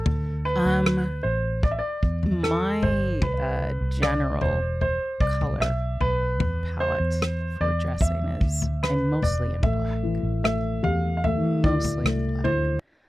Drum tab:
SD |----r-------r---|----r-------r---|----r-------r---|----r-------r---|
FT |o-------o--o--o-|o-----o-o--o--o-|o-------o--o--o-|o-----o-o--o--o-|
BD |--------o-o-----|o---------o-----|--------o-o-----|o---------o-----|